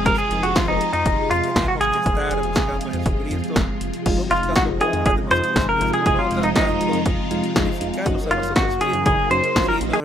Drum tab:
CC |----------------|----------------|x---------------|----------------|
HH |x-xxx-xxx-xxx-xx|x-xxx-xxx-xxx-xx|x-xxx-xxx-xxx-xx|x-xxx-xxx-xxx-xx|
SD |----o-------o---|----o-------o---|----o-------o---|----o-------o---|
BD |o---o---o---o---|o---o---o---o---|o---o---o---o---|o---o---o---o---|

CC |----------------|
HH |x-xxx-xxx-xxx-xx|
SD |----o-------o---|
BD |o---o---o---o---|